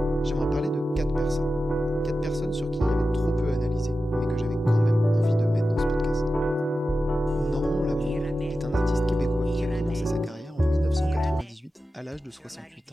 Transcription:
Already playing: 808-style bass D1, tine electric piano D3 D4 E4 F#4 B4
0.40 808-style bass A1, tine electric piano D3 D4 E4 F#4 A4
0.95 808-style bass D1
1.14 tine electric piano D3 D4 E4 F#4 B4
1.69 tine electric piano D3 D4 E4 F#4 B4
2.80 808-style bass A1, tine electric piano A2 E3 D4 F#4 G4 A#4
2.88 tine electric piano B4
4.11 tine electric piano A2 E3 D4 F#4 G4 B4
4.65 tine electric piano A2 E3 D4 F#4 G4 B4, 808-style bass A2
5.04 tine electric piano A4 D5
5.24 tine electric piano B4 E5
5.61 tine electric piano F#4 B4
5.76 808-style bass D1, tine electric piano D3 D4 E4 F#4 B4
6.33 tine electric piano D3 D4 E4 F#4 A4
6.42 tine electric piano B4
6.88 808-style bass D1
7.07 tine electric piano D3 D4 E4 F#4 A4
7.61 tine electric piano D3 D4 E4 F#4 C#5
8.73 808-style bass A1, tine electric piano A2 E3 D4 F#4 G4 B4
10.04 tine electric piano A2 E3 D4 F#4 G4 C#5
10.58 808-style bass D2, tine electric piano D3 D4 E4 F#4 C#5
10.97 tine electric piano C#5 F#5
11.17 tine electric piano E5 A5

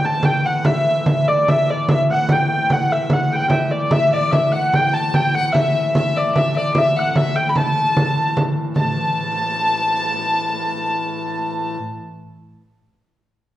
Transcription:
Already playing: pipe organ A2 E3
0.03 hurdy-gurdy A5, frame drum
0.23 hurdy-gurdy G5, frame drum
0.46 hurdy-gurdy F#5
0.65 hurdy-gurdy E5, frame drum
0.86 frame drum
1.06 hurdy-gurdy E5, frame drum
1.27 hurdy-gurdy D5, frame drum
1.48 hurdy-gurdy E5, frame drum
1.70 hurdy-gurdy D5
1.88 hurdy-gurdy E5, frame drum
2.09 hurdy-gurdy F#5, frame drum
2.29 hurdy-gurdy G5, frame drum
2.70 hurdy-gurdy F#5, frame drum
2.92 hurdy-gurdy E5
3.10 hurdy-gurdy F#5, frame drum
3.32 hurdy-gurdy F#5 G5
3.42 hurdy-gurdy G5
3.50 hurdy-gurdy E5, frame drum
3.71 hurdy-gurdy D5
3.91 pipe organ A2 E3, hurdy-gurdy E5, fiddle E5, frame drum
4.12 fiddle D5, hurdy-gurdy D5
4.31 hurdy-gurdy E5, fiddle E5, frame drum
4.52 hurdy-gurdy F#5, fiddle F#5, frame drum
4.73 hurdy-gurdy G5, fiddle G5, frame drum
4.93 hurdy-gurdy A5, fiddle A5, frame drum
5.14 hurdy-gurdy G5, fiddle G5, frame drum
5.34 hurdy-gurdy F#5, fiddle F#5
5.53 hurdy-gurdy E5, frame drum
5.57 fiddle E5
5.76 frame drum
5.95 fiddle E5, hurdy-gurdy E5, frame drum
6.16 fiddle D5, hurdy-gurdy D5, frame drum
6.35 fiddle E5, hurdy-gurdy E5, frame drum
6.57 fiddle D5, hurdy-gurdy D5
6.74 fiddle E5, hurdy-gurdy E5, frame drum
6.96 fiddle F#5, hurdy-gurdy F#5, frame drum
7.16 fiddle E5, hurdy-gurdy E5, frame drum
7.36 fiddle G5, hurdy-gurdy G5, frame drum
7.50 hurdy-gurdy B5, fiddle B5
7.55 fiddle A5, hurdy-gurdy A5, frame drum
7.96 frame drum
8.16 frame drum
8.37 frame drum
8.57 frame drum
8.76 pipe organ A2 E3, fiddle A5, hurdy-gurdy A5, frame drum

